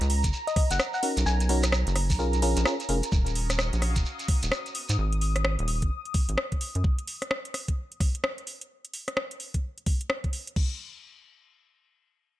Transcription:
Already playing: A#5
0.01 C#2, closed hi-hat, shekere
0.10 open hi-hat
0.24 F#1, kick, closed hi-hat, shekere
0.33 shekere
0.47 D#5, closed hi-hat, shekere
0.56 D#5, kick, cross-stick, open hi-hat
0.71 F#1 F#5, closed hi-hat, shekere
0.80 cross-stick, shekere
0.94 F#5, shekere
1.03 C#4 D#4 F#4 A#4, open hi-hat
1.17 B1, closed hi-hat, shekere
1.26 B1 G#5, shekere
1.40 G#5, closed hi-hat, shekere
1.49 C#4 D#4 F#4 A#4, open hi-hat
1.63 cross-stick, closed hi-hat, shekere
1.72 cross-stick, shekere
1.87 F#1, closed hi-hat, shekere
1.96 cross-stick, open hi-hat
2.10 B1, kick, open hi-hat, shekere
2.19 C#4 F4 G#4 A#4, shekere
2.33 closed hi-hat, shekere
2.42 A#1 C#4 F4 G#4 A#4, open hi-hat
2.57 A#1, closed hi-hat, shekere
2.65 C#4 F4 G#4 A#4, cross-stick, shekere
2.80 closed hi-hat, shekere
2.89 F1 C#4 F4 G#4 A#4, open hi-hat
3.03 closed hi-hat, shekere
3.12 D#1 C#4 D#6, kick, shekere
3.26 closed hi-hat, shekere
3.35 open hi-hat
3.50 cross-stick, closed hi-hat, shekere
3.55 D#5, cross-stick, shekere
3.63 F#4
3.73 A#1, closed hi-hat, shekere
3.82 cross-stick, open hi-hat
3.86 F5
3.96 D#1, kick, closed hi-hat, shekere
4.05 shekere
4.19 closed hi-hat, shekere
4.28 kick, cross-stick, open hi-hat
4.43 D#1, closed hi-hat, shekere
4.52 cross-stick, shekere
4.66 closed hi-hat, shekere
4.75 B3, open hi-hat
4.88 G#2 G#4 A#4 F#5, closed hi-hat, shekere
4.98 G#1
5.13 closed hi-hat
5.21 open hi-hat
5.36 cross-stick, closed hi-hat
5.45 cross-stick
5.59 D#1, closed hi-hat
5.68 open hi-hat
5.82 G#1, kick, closed hi-hat
6.05 closed hi-hat
6.14 kick, open hi-hat
6.29 G#1, closed hi-hat
6.38 cross-stick
6.52 kick, closed hi-hat
6.61 open hi-hat
6.75 F#2, closed hi-hat
6.84 kick
6.99 closed hi-hat
7.07 open hi-hat
7.22 cross-stick, closed hi-hat
7.31 cross-stick
7.45 closed hi-hat
7.54 cross-stick, open hi-hat
7.68 kick, closed hi-hat
7.92 closed hi-hat
8.00 kick, cross-stick, open hi-hat
8.15 closed hi-hat
8.24 cross-stick
8.38 closed hi-hat
8.47 open hi-hat
8.61 closed hi-hat
8.85 closed hi-hat
8.94 open hi-hat
9.08 cross-stick, closed hi-hat
9.17 cross-stick
9.31 closed hi-hat
9.40 open hi-hat
9.54 kick, closed hi-hat
9.78 closed hi-hat
9.86 kick, open hi-hat
10.01 closed hi-hat
10.10 cross-stick
10.24 kick, closed hi-hat
10.33 open hi-hat
10.47 closed hi-hat
10.56 kick, crash

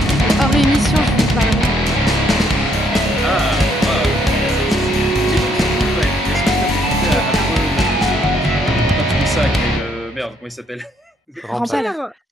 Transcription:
Already playing: C#3 G#3 E4 F#4
0.00 C#2 G#2, snare
0.09 C#1 C#2 G#2, kick, snare, ride
0.20 E1 E2 B2, kick
0.30 C#1 C#2 G#2, snare, ride
0.42 C#1 C#2 G#2, kick
0.52 C#1 C#2 G#2, kick, ride
0.64 C#1 C#2 G#2, kick
0.74 C#1 C#2 G#2, kick, ride
0.85 C#1 C#2 G#2, kick
0.95 E1 E2 B2, kick, ride
1.06 C#1 C#2 G#2, kick
1.18 C#1 C#2 G#2, snare, ride
1.28 C#1 C#2 G#2, kick
1.39 G#1 G#2 D#3, kick, ride
1.50 C#1 C#2 G#2, kick
1.60 E1 E2 B2 E3, kick
1.65 ride
1.86 snare, ride
1.94 C#1 C#2 G#2 C#3
2.07 snare
2.27 D#1 D#2 A#2 D#3, snare
2.40 snare
2.48 C#1 C#2 G#2 C#3, kick, crash
2.72 C#1, open hi-hat
2.93 C#1 E5, snare, open hi-hat
3.05 C#5
3.15 C#1 C#2 G#2 C#3 B4, open hi-hat
3.28 D#5
3.37 G#1 E5, open hi-hat
3.49 D#5, snare
3.58 C#2 G#2 C#3 C#5, kick, snare, open hi-hat
3.70 B4
3.80 C#1 C#2 G#2 C#3 C#5, snare, open hi-hat
3.94 B4
4.03 C#1 G#4, kick, open hi-hat
4.13 B4
4.23 C#2 G#2 C#3 C#5, kick
4.28 C#1, open hi-hat
4.33 D#5
4.40 C#5
4.48 C#1 B4, open hi-hat
4.59 G#4
4.70 C#1 F#4, snare, open hi-hat
4.89 C#1 C#2 G#2 C#3, open hi-hat
5.16 G#1, open hi-hat
5.28 snare
5.35 C#2 G#2 C#3, kick, snare, open hi-hat
5.57 C#1 C#2 G#2 C#3, snare, open hi-hat
5.81 C#1, kick, open hi-hat
6.02 F#1 F#2 C#3 F#3, kick, open hi-hat
6.25 F#1, open hi-hat
6.35 F5
6.47 F#1 F#5, snare, open hi-hat
6.67 F#1 F#2 C#3 F#3 B5, open hi-hat
6.83 A5
6.91 C#1, open hi-hat
7.02 snare
7.12 C#3 F#3, kick, snare, open hi-hat
7.17 F#2
7.33 F#1 F#2 C#3 F#3, snare, open hi-hat
7.56 F#1, kick, open hi-hat
7.77 F#1 F#2 C#3 F#3 A5, kick, snare
7.88 G#5
8.01 F#1 F#5, snare
8.12 E5
8.22 F#1 F#5, high tom
8.34 D#5
8.44 F#1 F#2 C#3 F#3 E5, high tom
8.55 D5
8.66 C#1 D#5, mid tom
8.79 mid tom
8.89 F#2 C#3 F#3, mid tom
9.00 mid tom
9.10 F#1 F#2 C#3 F#3, mid tom
9.21 floor tom
9.32 floor tom
9.36 C2
9.43 floor tom
9.54 C#1 C#2 G#2 C#3, kick, crash

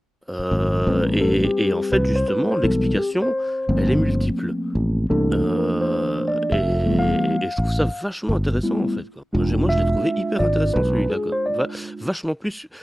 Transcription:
0.39 muted fretless electric bass stroke
0.51 G#1
0.86 A1 G3 C4 B4
1.21 A4
1.44 G4
1.92 C2 B4
2.16 C5
2.28 B4
2.51 C5
2.63 B1 E3 G3 B3 A4
2.99 G4
3.22 C5
3.68 G1 F3 A3 A#3 C4
4.75 A1
5.10 C2 E3 A3 A#3 D4 A4
5.57 A#4
5.81 C5
6.28 D5
6.52 F1 E5
6.86 E3 G3 A3 B3
6.99 F5
7.58 A1
8.29 G1
8.63 G3 A3 B3 E4
9.33 E1 G#3 D4 F4
9.69 E5
10.39 G#1 D5
10.74 B1 B4
11.10 G#4
11.32 C5
11.46 D5

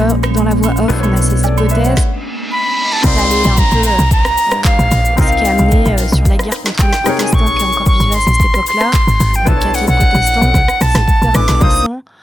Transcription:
Already playing: A#1 G#3 A#3 C#4 D#4 G#4 C5
0.10 shaker
0.23 cross-stick, high agogo, shaker
0.37 shaker
0.51 shaker
0.63 high agogo, shaker
0.77 shaker
0.88 B1 B3 D4 E4 A4, shaker
0.93 C5
0.99 C#5, high agogo
1.04 shaker
1.17 shaker
1.30 shaker
1.43 A4 D5, low woodblock, shaker
1.57 high agogo, shaker
1.69 B4 E5, shaker
1.84 C#5 F#5, shaker
1.97 kick, snare, reverse cymbal
2.52 B5
2.93 A5
3.02 C2 C4 D#4 F4 A#4 C6, kick, crash, downlifter, shaker
3.07 D5
3.18 shaker
3.31 open hi-hat, shaker
3.44 A#1, shaker
3.57 A#5, kick, shaker
3.71 A#1, shaker
3.84 A#5, open hi-hat, shaker
3.99 C2, shaker
4.11 A#5, kick, shaker
4.25 cross-stick, shaker
4.38 open hi-hat, shaker
4.51 cross-stick, shaker
4.65 F5, kick, clap, shaker
4.79 A#1, shaker
4.91 A#1, open hi-hat, shaker
5.05 shaker
5.17 C2 C4 D#4 F4 A#4 F5, kick, shaker
5.21 D#5
5.28 F5, shaker
5.45 open hi-hat, shaker
5.58 C2, shaker
5.71 kick, shaker
5.85 A#1, shaker
5.98 open hi-hat, shaker
6.12 C2, shaker
6.25 kick, shaker
6.39 cross-stick, shaker
6.52 cross-stick, open hi-hat, shaker
6.65 snare, shaker
6.79 G5, kick, clap, shaker
6.93 snare, shaker
7.04 C3 D#4 G#4 A#4, cross-stick, open hi-hat, shaker
7.09 C#5
7.19 G#5, snare, shaker
7.32 A#1 C#6, kick, shaker
7.46 shaker
7.60 open hi-hat, shaker
7.73 G#1, shaker
7.86 C#6, kick, shaker
8.00 G#1, shaker
8.12 C6, open hi-hat, shaker
8.27 A#1, shaker
8.40 kick, shaker
8.54 cross-stick, shaker
8.67 C6, open hi-hat, shaker
8.80 cross-stick, shaker
8.93 kick, clap, shaker
9.07 G#1, shaker
9.20 G#1, open hi-hat, shaker
9.34 G5, shaker
9.45 B1 B3 D4 E4 A4 A5, kick, shaker
9.50 B4
9.57 C#5
9.61 shaker
9.74 F#5, open hi-hat, shaker
9.87 B1 F#5, shaker
10.01 kick, shaker
10.15 A#1, shaker
10.27 open hi-hat, shaker
10.41 B1, shaker
10.54 C2, kick, shaker
10.68 cross-stick, shaker
10.81 B1 A5, cross-stick, open hi-hat, shaker
10.95 A1, cross-stick, snare, shaker
11.08 kick, shaker
11.22 B1, shaker
11.34 A1 B3 D4 E4 A4 B4 D6, cross-stick, open hi-hat, shaker
11.48 B1, snare, shaker
11.59 C2 A#3 D4 D#4 F4 D#6, kick, shaker
11.64 C5
11.75 shaker

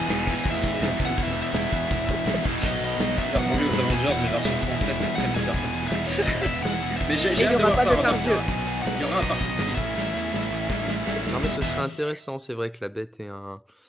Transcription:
Already playing: E2 B2 E3 G#5
0.07 E1 E2 B2 E3 G#3 B3 E4, snare, open hi-hat
0.26 E2 B2 E3 G#3 B3 E4, kick
0.31 G#5
0.44 E2 B2 E3 G#3 B3 E4, kick, open hi-hat
0.50 E5
0.64 kick
0.81 E1 E2 B2 E3 G#3 B3 E4, snare, open hi-hat
0.98 C#2 E2 B2 E3 G#3 B3 E4, kick
1.05 F#5
1.17 E1 E2 B2 E3 G#3 B3 E4, kick, open hi-hat
1.23 E5
1.42 E5
1.53 E1 E2 B2 E3 G#3 B3 E4, snare, open hi-hat
1.71 E2 B2 E3 G#3 B3 E4, kick
1.88 E1 E2 B2 E3 G#3 B3 E4, kick, open hi-hat
2.09 kick
2.25 B1 E2 B2 E3 G#3 B3 E4, snare, open hi-hat
2.42 E1 E2 B2 E3 G#3 B3 E4, kick
2.47 E2 B2 E3
2.63 B1 B2 D#3 F#3 B3 D#4 D#5, kick, open hi-hat
2.81 B1 D#5
2.98 B1 B2 D#3 F#3 B3 D#4, snare, open hi-hat
3.17 B2 D#3 F#3 B3 D#4 E5, kick
3.36 B2 D#3 F#3 B3 D#4 F#5, kick, open hi-hat
3.54 kick
3.59 B5
3.71 F#2 B2 D#3 F#3 B3 D#4, snare, open hi-hat
3.88 E1 E2 B2 E3 B3 E4 G#5, kick
3.92 E3 G#3
4.08 E1 E2 B2 E3 G#3 B3 E4 F#5, open hi-hat
4.28 E5
4.38 D#5
4.44 E1 E2 B2 E3 G#3 B3 E4 E5, snare, open hi-hat
4.61 E2 B2 E3, kick
4.65 G#3 B3 E4
4.80 E1 E2 B2 E3 G#3 B3 E4, kick, snare
5.00 snare
5.15 B1 E2 B2 E3 G#3 F#5, snare
5.19 B2 E3 B3 E4
5.34 E1 E2 B2 E3 G#3 B3 E4 G#5, snare
5.53 E1 E2 B2 E3 G#3 B3 E4, kick, open hi-hat
5.73 E2 B2 E3 G#3 B3 E4, open hi-hat
5.88 E1 E2 B2 E5, open hi-hat
5.92 E3 G#3 B3 E4, snare
6.07 E1 E2 B2 E3 C#5, open hi-hat
6.11 G#3 B3 E4
6.22 D#5
6.27 E1 E2 B2 E3 G#3 B3 E4, kick, open hi-hat
6.41 E2 E5
6.46 E1 B2 E3 G#3 B3 E4, kick, open hi-hat
6.62 E1 E2 B2 E3 G#3 B3 E4 F#5, snare, open hi-hat
6.82 E1 E2 B2 E3 G#3 B3 E4, open hi-hat
6.97 E3 E5, kick, open hi-hat
7.01 E1 E2 B2 G#3 B3 E4
7.14 E2 E3 G#3 D#5
7.18 B1 B2 B3 E4, open hi-hat
7.34 E1 E2 B2 E3 G#3 E5, snare, open hi-hat
7.38 B3 E4
7.55 E1 E2 B2 E3 G#3 B3 E4, open hi-hat
7.74 E1 E2 B2 E3 G#3 B3 E4, kick, open hi-hat
7.92 E2 B2 E3 G#3 B3 E4, kick, open hi-hat
8.09 E1 E2 B2 E3 G#3 B3 E4 F#5, snare, open hi-hat
8.26 A1 E2 B2 E3 G#3 B3 E4 G#5, open hi-hat
8.48 B1 B2 D#3 F#3 B3 D#4, kick, open hi-hat
8.66 B2 D#3 F#3 B3 D#4, open hi-hat
8.82 B1 F#5
8.86 B2 D#3 F#3 B3 D#4, snare, open hi-hat
9.01 B1 B2 C#5
9.05 D#3 F#3 B3 D#4, open hi-hat
9.19 B1 D#5, kick, open hi-hat
9.24 B2 D#3 F#3 B3 D#4
9.41 B1 B2 D#3 F#3 B3 D#4, kick, open hi-hat
9.58 G#1 B2, snare, open hi-hat
9.62 D#3 F#3 B3 D#4
9.75 A1 A2 E3 A3 E5, kick, open hi-hat
9.79 C#4 E4
9.96 A1 A2 E3 A3 C#4 E4, snare
10.15 E2 A2 E3 A3 C#4 E4
10.34 A1 A2 E3 A3 C#4 E4, snare
10.51 A1 A2 E3 A3 C#4 E4
10.69 A1 A2 E3 A3 C#4 E4, kick, snare
10.88 A2 E3 A3 C#4 E4, snare
11.07 A1 A2 E3 A3 C#4 E4, snare
11.25 E1 A2 E3 A3 C#4 E4, snare
11.43 E1 E2 B2 E3 G#3 B3 E4 E5, kick, snare
11.62 E1 E2 B2 E3 G#3 B3 E4 E5, kick, crash

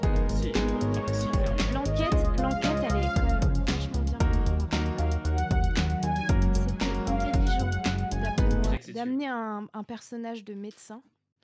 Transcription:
Already playing: G#3 A#4
0.03 G#1 G#3 B3 D#4 G#4, kick, closed hi-hat
0.16 closed hi-hat
0.29 G#1, closed hi-hat
0.43 closed hi-hat
0.55 G#1 G#3 B3 D#4 G#4, snare, clap, closed hi-hat
0.69 closed hi-hat
0.81 G#1 C#5, closed hi-hat
0.94 closed hi-hat
1.07 G#1, closed hi-hat
1.21 closed hi-hat
1.33 G#1, kick, closed hi-hat
1.46 closed hi-hat
1.59 G#1, snare, clap, closed hi-hat
1.72 closed hi-hat
1.85 G#1 D#5, closed hi-hat
1.99 closed hi-hat
2.12 C#2 F3 G#3 C#4 F4 G#4, kick, closed hi-hat
2.25 closed hi-hat
2.38 C#2 F5, closed hi-hat
2.51 closed hi-hat
2.64 C#2 G#3 C#4 F4 G#4 D#5, snare, clap, closed hi-hat
2.77 closed hi-hat
2.90 C#2 F5, closed hi-hat
3.03 closed hi-hat
3.16 C#2, kick, closed hi-hat
3.29 closed hi-hat
3.42 C#2, kick, closed hi-hat
3.55 closed hi-hat
3.68 C#2, snare, clap, closed hi-hat
3.81 closed hi-hat
3.94 C#2, closed hi-hat
4.07 closed hi-hat
4.20 D#2 D#3 F#3 A#3 D#4 F#4 A#4, kick, closed hi-hat
4.33 closed hi-hat
4.46 D#2, closed hi-hat
4.60 closed hi-hat
4.73 D#2 A#3 D#4 F#4 A#4, snare, clap, closed hi-hat
4.86 closed hi-hat
4.98 D#2 F5, closed hi-hat
5.11 closed hi-hat
5.25 D#2 F#5, closed hi-hat
5.38 closed hi-hat
5.51 D#2, kick, closed hi-hat
5.64 closed hi-hat
5.77 D#2, snare, clap, closed hi-hat
5.90 closed hi-hat
6.03 D#2 G#5, closed hi-hat
6.16 closed hi-hat
6.29 F#1 G#3 A#3 C#4 F#4 A#4, kick, closed hi-hat
6.42 closed hi-hat
6.55 F#1, closed hi-hat
6.68 closed hi-hat
6.81 F#1 A#3 C#4 F#4 A#4, snare, clap, closed hi-hat
6.94 closed hi-hat
7.07 F#1 F5, closed hi-hat
7.20 closed hi-hat
7.33 F#1 F#5, kick, closed hi-hat
7.47 closed hi-hat
7.59 F#1, closed hi-hat
7.72 closed hi-hat
7.86 F#1, snare, clap, closed hi-hat
7.98 closed hi-hat
8.11 F#1 G#5, closed hi-hat
8.25 closed hi-hat
8.38 G#1 B3 D#4 G#4 B4, kick, closed hi-hat
8.51 closed hi-hat
8.64 G#1, closed hi-hat

